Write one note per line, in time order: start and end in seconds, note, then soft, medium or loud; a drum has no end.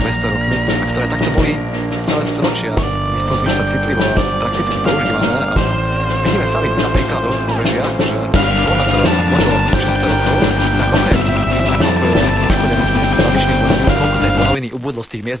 0.00 2.74 A#1 soft
0.00 1.73 A#2 soft
0.00 1.03 F3 soft
0.00 0.33 A#3 soft
0.00 0.68 D4 soft
0.00 2.43 A#4 soft
0.00 0.33 D5 soft
0.00 1.35 A#5 medium
0.34 1.73 A#3 soft
0.34 0.69 D5 medium
0.50 snare soft
0.68 1.38 D4 soft
0.68 snare medium
1.04 2.81 F3 soft
1.21 snare medium
1.38 2.07 D4 soft
1.38 kick medium
1.38 snare medium
1.73 2.78 A#3 soft
1.73 snare soft
1.90 snare soft
2.08 2.78 D4 soft
2.08 2.77 A#4 medium
2.08 snare medium
2.25 snare soft
2.42 2.78 A#4 soft
2.42 snare medium
2.77 5.52 G1 medium
2.77 4.52 G2 soft
2.77 3.13 A#4 medium
2.77 3.50 D5 medium
2.77 kick medium
2.77 snare medium
3.13 4.52 A#3 soft
3.13 3.48 C5 medium
3.30 snare soft
3.46 4.16 D4 soft
3.46 3.83 D5 medium
3.46 4.19 G5 medium
3.46 snare medium
3.83 6.60 F3 soft
3.83 4.18 A#4 medium
3.99 snare medium
4.17 4.86 D4 soft
4.17 4.52 C5 medium
4.17 4.83 D5 medium
4.17 kick medium
4.17 snare medium
4.52 5.57 A#3 soft
4.52 5.22 A#4 medium
4.52 snare soft
4.69 snare soft
4.86 5.57 D4 soft
4.86 5.58 F5 medium
4.86 snare medium
5.04 snare soft
5.21 5.57 A#4 medium
5.21 5.90 D5 soft
5.21 snare medium
5.56 8.31 A1 medium
5.56 7.31 A2 medium
5.56 7.61 C5 medium
5.56 kick medium
5.56 snare medium
5.91 7.29 C4 soft
5.91 6.26 D5 medium
6.08 snare soft
6.26 6.95 F4 soft
6.26 6.96 A4 medium
6.26 snare medium
6.61 8.35 F3 medium
6.78 snare medium
6.95 7.64 F4 medium
6.95 kick medium
6.95 snare medium
7.30 8.35 C4 soft
7.30 snare soft
7.47 snare soft
7.65 8.35 F4 medium
7.65 8.35 C5 medium
7.65 snare medium
7.82 snare soft
7.99 8.35 A4 medium
7.99 snare medium
8.34 8.67 G1 medium
8.34 10.81 G2 medium
8.34 8.41 G3 medium
8.34 8.43 D4 medium
8.34 8.69 A#4 medium
8.34 8.43 F5 medium
8.34 kick medium
8.34 snare medium
8.34 crash loud
8.42 8.49 G3 soft
8.42 8.50 D4 soft
8.42 8.51 F5 medium
8.50 8.57 G3 soft
8.50 8.57 D4 medium
8.50 8.57 F5 medium
8.58 8.65 G3 soft
8.58 8.65 D4 soft
8.58 8.66 F5 medium
8.65 9.02 G1 medium
8.65 8.73 G3 medium
8.65 10.42 A#3 medium
8.65 8.73 D4 soft
8.65 8.75 F5 medium
8.70 8.80 G3 soft
8.70 8.80 D4 soft
8.70 9.04 C5 medium
8.75 8.83 F5 medium
8.81 8.88 G3 soft
8.81 8.88 D4 medium
8.85 8.96 G3 soft
8.85 8.95 D4 medium
8.85 8.90 F5 medium
8.85 snare soft
8.91 8.99 F5 medium
8.96 9.03 G3 soft
8.96 9.04 D4 medium
8.96 9.07 F5 medium
9.03 9.37 F2 medium
9.03 9.11 G3 soft
9.03 9.72 D4 medium
9.03 9.11 D4 soft
9.03 9.39 D5 medium
9.03 9.12 A5 medium
9.03 snare medium
9.11 9.18 G3 medium
9.11 9.19 D4 medium
9.11 9.20 A5 medium
9.19 9.26 G3 soft
9.19 9.27 D4 soft
9.19 9.28 A5 medium
9.27 9.35 G3 medium
9.27 9.34 D4 medium
9.27 9.36 A5 medium
9.34 9.41 G3 soft
9.34 9.42 D4 medium
9.34 9.44 A5 medium
9.38 9.71 G1 medium
9.38 9.49 G3 medium
9.38 10.07 A#4 medium
9.38 9.73 A#4 medium
9.38 snare medium
9.43 9.50 D4 medium
9.43 9.51 A5 medium
9.49 9.57 G3 soft
9.49 9.57 D4 soft
9.49 9.59 A5 medium
9.57 9.66 G3 medium
9.57 9.65 D4 medium
9.57 9.68 A5 medium
9.66 9.73 G3 soft
9.66 9.73 D4 medium
9.66 9.74 A5 medium
9.73 10.06 G1 medium
9.73 9.80 G3 medium
9.73 11.12 D4 medium
9.73 9.81 D4 medium
9.73 10.08 C5 medium
9.73 9.82 G5 medium
9.73 kick loud
9.73 snare loud
9.80 9.88 G3 soft
9.80 9.89 D4 medium
9.80 9.89 G5 medium
9.88 9.94 G3 medium
9.88 9.96 D4 medium
9.88 9.95 G5 medium
9.95 10.02 G3 soft
9.95 10.04 D4 soft
9.95 10.03 G5 medium
10.04 10.10 G3 medium
10.04 10.11 D4 medium
10.04 10.11 G5 medium
10.04 snare soft
10.08 10.41 G1 medium
10.08 10.18 G3 soft
10.08 10.19 D4 medium
10.08 11.12 A#4 medium
10.08 10.77 A#4 medium
10.08 10.19 G5 medium
10.18 10.25 G3 medium
10.18 10.26 D4 medium
10.18 10.26 G5 medium
10.25 10.33 G3 soft
10.25 10.34 D4 soft
10.25 10.33 G5 medium
10.25 snare soft
10.34 10.42 G3 medium
10.34 10.42 D4 medium
10.34 10.41 G5 medium
10.42 11.11 G1 medium
10.42 10.50 G3 soft
10.42 11.12 A#3 medium
10.42 10.50 D4 soft
10.42 10.50 G5 medium
10.42 snare medium
10.50 10.57 G3 soft
10.50 10.57 D4 medium
10.50 10.58 G5 medium
10.57 10.64 G3 soft
10.57 10.65 D4 soft
10.57 10.67 G5 medium
10.57 snare soft
10.65 10.72 G3 medium
10.65 10.73 D4 medium
10.65 10.74 G5 medium
10.73 10.80 G3 soft
10.73 10.81 D4 soft
10.73 10.82 G5 medium
10.78 11.12 F3 medium
10.78 10.87 G3 soft
10.78 11.46 D5 medium
10.82 10.88 D4 medium
10.82 10.89 G5 medium
10.87 10.95 G3 soft
10.87 10.96 D4 soft
10.87 10.98 G5 medium
10.94 11.02 G3 soft
10.94 11.03 D4 soft
10.94 snare medium
10.99 11.06 G5 medium
11.03 11.10 G3 soft
11.03 11.11 D4 soft
11.07 11.15 G5 medium
11.11 11.44 G1 medium
11.11 11.20 G3 medium
11.11 12.85 G3 medium
11.11 11.21 C4 medium
11.11 11.21 E5 medium
11.11 kick medium
11.11 snare loud
11.21 11.27 G3 soft
11.21 11.29 C4 soft
11.21 11.29 E5 medium
11.28 11.35 G3 soft
11.28 11.36 C4 medium
11.28 11.37 E5 medium
11.35 11.43 G3 soft
11.35 11.43 C4 soft
11.35 11.43 E5 medium
11.43 11.79 G1 medium
11.43 11.49 G3 soft
11.43 11.51 C4 medium
11.43 13.18 C4 medium
11.43 11.52 E5 medium
11.47 11.57 G3 soft
11.47 11.59 C4 soft
11.47 11.81 D5 medium
11.53 11.60 E5 medium
11.59 11.66 G3 soft
11.59 11.67 C4 medium
11.59 11.68 E5 medium
11.64 11.73 G3 soft
11.64 11.75 C4 soft
11.64 snare soft
11.69 11.75 E5 medium
11.73 11.80 G3 medium
11.73 11.81 C4 medium
11.73 11.83 E5 medium
11.80 12.13 F2 medium
11.80 11.88 G3 soft
11.80 11.89 C4 medium
11.80 12.49 E4 medium
11.80 12.50 A4 medium
11.80 11.89 A5 medium
11.80 snare medium
11.89 11.95 G3 medium
11.89 11.97 C4 medium
11.89 11.97 A5 medium
11.96 12.04 G3 soft
11.96 12.05 C4 medium
11.96 12.04 A5 medium
12.04 12.10 G3 medium
12.04 12.13 C4 medium
12.04 12.13 A5 medium
12.11 12.18 G3 soft
12.11 12.20 C4 medium
12.11 12.20 A5 medium
12.15 12.48 G1 medium
12.15 12.84 A4 medium
12.15 snare medium
12.20 12.27 G3 medium
12.20 12.28 C4 medium
12.20 12.28 A5 medium
12.27 12.35 G3 soft
12.27 12.35 C4 medium
12.27 12.37 A5 medium
12.35 12.42 G3 medium
12.35 12.43 C4 medium
12.35 12.44 A5 medium
12.42 12.49 G3 soft
12.42 12.51 C4 medium
12.42 12.50 A5 medium
12.49 12.82 G1 medium
12.49 12.57 G3 medium
12.49 12.58 C4 medium
12.49 13.88 E4 medium
12.49 12.57 G5 medium
12.49 kick loud
12.49 snare loud
12.57 12.65 G3 soft
12.57 12.65 C4 medium
12.57 12.65 G5 medium
12.65 12.73 G3 medium
12.65 12.73 C4 medium
12.65 12.73 G5 medium
12.73 12.80 G3 soft
12.73 12.81 C4 medium
12.73 12.81 G5 medium
12.81 13.17 G1 medium
12.81 12.87 G3 medium
12.81 12.89 C4 medium
12.81 12.88 G5 medium
12.81 snare soft
12.85 12.94 G3 soft
12.85 12.96 C4 medium
12.85 13.88 A4 medium
12.85 12.97 G5 medium
12.95 13.03 G3 medium
12.95 13.04 C4 medium
12.95 13.03 G5 medium
13.01 13.12 G3 soft
13.01 13.11 C4 medium
13.01 13.12 G5 medium
13.01 snare soft
13.12 13.17 G3 medium
13.12 13.19 C4 medium
13.12 13.21 G5 medium
13.18 13.84 G1 medium
13.18 13.25 G3 soft
13.18 13.88 C4 medium
13.18 13.26 C4 medium
13.18 13.88 C5 medium
13.18 13.29 G5 medium
13.18 snare medium
13.26 13.32 G3 medium
13.26 13.34 C4 medium
13.26 13.36 G5 medium
13.33 13.40 G3 soft
13.33 13.43 C4 soft
13.33 13.44 G5 medium
13.33 snare soft
13.41 13.48 G3 medium
13.41 13.50 C4 medium
13.41 13.52 G5 medium
13.49 13.56 G3 soft
13.49 13.58 C4 soft
13.49 13.60 G5 medium
13.54 13.87 G3 medium
13.54 13.63 G3 medium
13.58 13.66 C4 medium
13.58 13.68 G5 medium
13.64 13.71 G3 soft
13.64 13.73 C4 soft
13.69 13.78 G3 medium
13.69 13.75 G5 medium
13.69 snare medium
13.73 13.80 C4 medium
13.73 13.84 G5 medium
13.79 13.86 G3 soft
13.79 13.88 C4 medium
13.84 14.20 G1 medium
13.84 14.55 G3 medium
13.84 14.22 A#4 medium
13.84 13.89 G5 medium
13.84 kick loud
13.84 snare loud
13.88 13.96 G3 medium
13.88 13.96 D4 medium
13.88 13.96 F5 medium
13.96 14.03 G3 soft
13.96 14.04 D4 soft
13.96 14.04 F5 medium
14.04 14.11 G3 soft
14.04 14.12 D4 medium
14.04 14.13 F5 medium
14.11 14.18 G3 soft
14.11 14.19 D4 medium
14.11 14.21 F5 medium
14.19 14.55 G1 medium
14.19 14.26 G3 medium
14.19 14.27 D4 medium
14.19 14.55 D4 medium
14.19 14.29 F5 medium
14.27 14.33 G3 soft
14.27 14.35 D4 medium
14.27 14.38 F5 medium
14.34 14.41 G3 soft
14.34 14.43 D4 medium
14.38 14.49 G3 soft
14.38 14.45 F5 medium
14.38 snare soft
14.43 14.50 D4 medium
14.43 14.54 F5 medium
14.50 14.55 G3 medium
14.50 14.55 D4 medium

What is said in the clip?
200 rokmi a ktoré takto boli celé storočia v istom zmysle citlivo a prakticky používané a Vidíme sami na príkladoch vo vežiach, že zvon, na ktorého sa zvonilo 600 rokov, nakoľko je vybitý, nakoľko je poškodený tým tradičným zvonením, koľko tej zvonoviny ubudlo z tých miest,